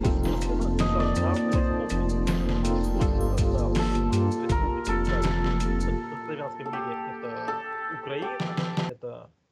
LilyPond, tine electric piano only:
\new Staff \with { instrumentName = "Tine electric piano" } { \time 4/4 \key g \minor \tempo 4 = 81 <c' ees' f' a'>4. <c' ees' f' c''>2 <c' ees' f' a'>8 | <bes f' g' a'>4. <bes f' g'>2~ <bes f' g'>8 | r1 | }